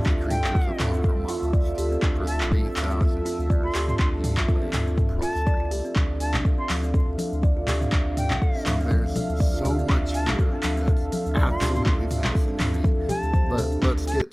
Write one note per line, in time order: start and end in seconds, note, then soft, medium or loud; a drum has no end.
0.00 5.92 F4 medium
0.00 5.92 A4 medium
0.00 5.92 E5 medium
0.05 0.45 D2 loud
0.05 0.18 D4 medium
0.05 kick loud
0.05 clap medium
0.05 cabasa soft
0.30 0.80 G5 loud
0.30 mid tom medium
0.30 open hi-hat medium
0.30 cabasa medium
0.44 0.52 A1 loud
0.44 clap loud
0.44 cabasa medium
0.55 0.62 A4 medium
0.55 kick loud
0.55 cabasa soft
0.69 0.79 C4 medium
0.79 1.12 D2 medium
0.79 clap medium
0.79 mid tom loud
0.79 open hi-hat medium
0.79 cabasa medium
0.93 1.04 C4 medium
0.93 cabasa medium
1.04 1.17 A4 medium
1.04 kick loud
1.04 cabasa soft
1.18 1.26 D2 loud
1.29 1.41 F4 loud
1.29 open hi-hat medium
1.29 cabasa medium
1.42 1.74 D2 medium
1.42 cabasa soft
1.53 1.66 D5 loud
1.53 kick loud
1.53 cabasa soft
1.67 1.77 F4 medium
1.78 1.97 D2 loud
1.78 1.90 G4 medium
1.78 open hi-hat medium
1.78 cabasa medium
1.91 2.01 C4 medium
1.91 cabasa medium
2.02 2.42 D2 loud
2.02 2.15 D4 medium
2.02 kick loud
2.02 clap medium
2.02 cabasa soft
2.27 2.41 A5 loud
2.27 open hi-hat medium
2.27 cabasa medium
2.41 2.49 A1 loud
2.41 clap medium
2.41 cabasa medium
2.52 2.59 A4 medium
2.52 kick loud
2.52 cabasa soft
2.65 2.76 C4 medium
2.76 3.09 D2 medium
2.76 clap medium
2.76 open hi-hat loud
2.76 cabasa medium
2.90 3.00 C4 medium
2.90 cabasa medium
3.01 3.14 A4 medium
3.01 kick loud
3.01 cabasa soft
3.14 3.23 D2 loud
3.25 3.38 F4 loud
3.25 open hi-hat medium
3.25 cabasa medium
3.39 3.70 D2 medium
3.39 cabasa medium
3.50 3.63 D5 loud
3.50 kick loud
3.50 cabasa soft
3.63 3.74 F4 medium
3.63 3.86 C6 medium
3.74 3.94 D2 loud
3.74 3.87 G4 medium
3.74 clap medium
3.74 open hi-hat medium
3.74 cabasa medium
3.88 3.98 C4 medium
3.88 3.95 C6 medium
3.88 mid tom medium
3.88 cabasa medium
3.99 4.39 D2 loud
3.99 4.12 D4 medium
3.99 4.08 C6 medium
3.99 kick loud
3.99 clap medium
3.99 cabasa soft
4.24 mid tom medium
4.24 open hi-hat loud
4.24 cabasa medium
4.37 4.46 A1 loud
4.37 kick medium
4.37 clap loud
4.37 cabasa medium
4.48 4.56 A4 medium
4.48 kick loud
4.48 cabasa soft
4.62 4.72 C4 medium
4.73 5.06 D2 medium
4.73 clap medium
4.73 mid tom loud
4.73 open hi-hat loud
4.73 cabasa medium
4.86 4.97 C4 medium
4.86 cabasa medium
4.97 5.10 A4 medium
4.97 kick loud
4.97 mid tom medium
4.97 cabasa soft
5.11 5.19 D2 loud
5.22 5.34 F4 loud
5.22 5.71 A5 loud
5.22 open hi-hat medium
5.22 cabasa medium
5.35 5.73 D2 medium
5.35 cabasa soft
5.47 5.60 D5 loud
5.47 kick loud
5.47 cabasa soft
5.60 5.71 F4 medium
5.71 5.81 C2 medium
5.71 5.84 G4 medium
5.71 open hi-hat medium
5.71 cabasa medium
5.85 5.95 C4 medium
5.85 cabasa medium
5.95 6.36 D2 loud
5.95 13.79 D4 medium
5.95 6.09 D4 medium
5.95 14.22 A4 medium
5.95 13.79 E5 medium
5.95 13.79 F5 loud
5.95 kick loud
5.95 clap medium
5.95 low conga medium
5.95 cabasa soft
6.20 6.34 A5 medium
6.20 open hi-hat loud
6.20 cabasa medium
6.34 6.42 A1 loud
6.34 clap loud
6.34 low conga loud
6.34 cabasa medium
6.45 6.52 A4 medium
6.45 kick loud
6.45 cabasa soft
6.58 6.69 C4 medium
6.58 6.70 C6 loud
6.70 7.02 D2 medium
6.70 clap medium
6.70 open hi-hat loud
6.70 high conga medium
6.70 cabasa medium
6.83 6.94 C4 medium
6.83 cabasa medium
6.94 7.07 A4 medium
6.94 kick loud
6.94 low conga medium
6.94 cabasa soft
7.08 7.16 D2 loud
7.18 7.32 A4 medium
7.18 open hi-hat loud
7.18 high conga medium
7.18 cabasa medium
7.32 7.64 D2 medium
7.32 cabasa medium
7.42 7.56 D5 loud
7.42 kick loud
7.42 high conga medium
7.42 cabasa soft
7.57 7.67 F4 medium
7.67 7.87 D2 loud
7.67 7.80 G4 medium
7.67 clap medium
7.67 open hi-hat medium
7.67 low conga loud
7.67 cabasa medium
7.81 7.92 C4 medium
7.81 mid tom medium
7.81 cabasa medium
7.92 8.32 D2 loud
7.92 kick loud
7.92 clap loud
7.92 low conga loud
7.92 cabasa soft
8.17 8.66 G5 loud
8.17 mid tom medium
8.17 open hi-hat medium
8.17 cabasa medium
8.30 8.39 A1 loud
8.30 clap loud
8.30 low conga loud
8.30 cabasa medium
8.42 8.49 A4 medium
8.42 kick loud
8.42 cabasa soft
8.55 8.66 C4 medium
8.66 8.99 D2 medium
8.66 clap medium
8.66 mid tom medium
8.66 open hi-hat medium
8.66 high conga medium
8.66 cabasa loud
8.80 8.91 C4 medium
8.80 cabasa medium
8.90 9.04 A4 medium
8.90 kick loud
8.90 high conga loud
8.90 cabasa soft
9.05 9.13 D2 loud
9.15 9.28 A4 medium
9.15 open hi-hat medium
9.15 high conga loud
9.15 low conga loud
9.15 cabasa loud
9.29 9.60 D2 medium
9.29 cabasa medium
9.40 9.53 D5 loud
9.40 kick loud
9.40 high conga medium
9.40 cabasa soft
9.54 9.64 F4 medium
9.65 9.84 D2 loud
9.65 9.77 G4 medium
9.65 open hi-hat medium
9.65 low conga medium
9.65 cabasa loud
9.78 9.88 C4 medium
9.78 cabasa medium
9.89 10.29 D2 loud
9.89 10.02 D4 medium
9.89 kick loud
9.89 clap medium
9.89 low conga medium
9.89 cabasa soft
10.14 10.28 A5 loud
10.14 open hi-hat medium
10.14 cabasa loud
10.27 10.36 A1 loud
10.27 clap loud
10.27 low conga medium
10.27 cabasa medium
10.38 10.46 A4 medium
10.38 kick loud
10.38 cabasa soft
10.52 10.63 C4 medium
10.63 10.96 D2 medium
10.63 clap medium
10.63 open hi-hat medium
10.63 high conga medium
10.63 cabasa loud
10.76 10.87 C4 medium
10.76 cabasa medium
10.87 11.01 A4 medium
10.87 kick loud
10.87 low conga loud
10.87 cabasa soft
11.02 11.10 D2 loud
11.12 11.25 A4 medium
11.12 open hi-hat medium
11.12 high conga medium
11.12 cabasa loud
11.26 11.57 D2 medium
11.26 cabasa medium
11.37 11.50 D5 loud
11.37 kick loud
11.37 high conga medium
11.37 cabasa soft
11.50 11.61 F4 medium
11.50 11.72 C6 medium
11.61 11.81 D2 loud
11.61 11.74 G4 medium
11.61 clap medium
11.61 open hi-hat medium
11.61 low conga loud
11.61 cabasa loud
11.75 11.85 C4 medium
11.75 11.82 C6 medium
11.75 mid tom medium
11.75 cabasa medium
11.86 12.26 D2 medium
11.86 11.99 D4 medium
11.86 11.95 C6 medium
11.86 kick loud
11.86 clap medium
11.86 low conga medium
11.86 cabasa soft
12.11 mid tom medium
12.11 open hi-hat medium
12.11 cabasa loud
12.24 12.33 A1 loud
12.24 clap loud
12.24 low conga loud
12.24 cabasa medium
12.35 12.42 A4 medium
12.35 kick loud
12.35 cabasa soft
12.48 12.59 C4 medium
12.59 12.93 D2 medium
12.59 clap medium
12.59 mid tom medium
12.59 open hi-hat medium
12.59 high conga medium
12.59 cabasa loud
12.73 12.84 C4 medium
12.73 cabasa medium
12.84 12.97 A4 medium
12.84 kick loud
12.84 high conga loud
12.84 cabasa soft
12.98 13.06 D2 loud
13.09 13.22 G4 loud
13.09 13.58 A5 loud
13.09 open hi-hat medium
13.09 high conga medium
13.09 low conga medium
13.09 cabasa loud
13.23 13.54 D2 medium
13.23 cabasa medium
13.33 13.46 C5 medium
13.33 kick loud
13.33 high conga medium
13.33 cabasa soft
13.47 13.57 C4 medium
13.58 13.77 D2 loud
13.58 13.65 A4 loud
13.58 open hi-hat medium
13.58 low conga loud
13.58 cabasa loud
13.71 13.81 D4 medium
13.71 cabasa medium
13.82 14.22 D2 loud
13.82 13.96 D4 medium
13.82 14.22 F4 medium
13.82 14.22 E5 medium
13.82 kick loud
13.82 clap medium
13.82 low conga medium
13.82 cabasa soft
14.07 14.21 A5 medium
14.07 open hi-hat medium
14.07 cabasa loud